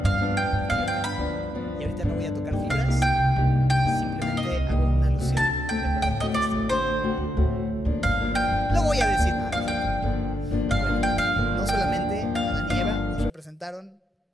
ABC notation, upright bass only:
X:1
M:4/4
L:1/16
Q:1/4=90
K:Gm
V:1 name="Upright bass" clef=bass
G,,3 G,, G,,3 D,,4 G,, G,,3 G,, | C,,3 C,, C,,3 G,,4 C,, C,,3 C,, | D,,3 D,, D,,3 A,,,4 D,, D,,3 D,, | G,,,3 G,,, G,,,3 D,,4 G,,, G,,,3 G,,, |
G,,,3 G,,, G,,,3 D,,4 G,,, G,,,3 G,,, |]